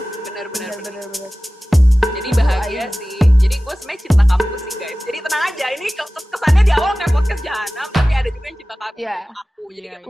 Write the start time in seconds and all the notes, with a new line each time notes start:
0.13 cabasa
0.25 cabasa
0.55 cabasa
0.72 cabasa
0.84 cabasa
1.02 cabasa
1.14 cabasa
1.32 cabasa
1.44 cabasa
1.62 cabasa
1.73 kick, cabasa
1.91 cabasa
2.03 cross-stick, cabasa
2.21 cabasa
2.32 kick, cabasa
2.51 cabasa
2.63 cabasa
2.81 cabasa
2.93 cabasa
3.10 cabasa
3.21 kick, cabasa
3.40 cabasa
3.52 cabasa
3.69 cabasa
3.82 cabasa
3.99 cabasa
4.10 kick, cabasa
4.29 cabasa
4.40 cross-stick, cabasa
4.58 cabasa
4.70 cabasa
4.88 cabasa
5.00 cabasa
5.30 cabasa
5.47 cabasa
5.59 cabasa
5.77 cabasa
5.89 cabasa
6.06 cabasa
6.19 cabasa
6.36 cabasa
6.47 kick, cabasa
6.66 cabasa
6.77 cross-stick, cabasa
6.96 cabasa
7.07 kick, cabasa
7.25 cabasa
7.37 cabasa
7.55 cabasa
7.67 cabasa
7.84 cabasa
7.96 kick, clap, floor tom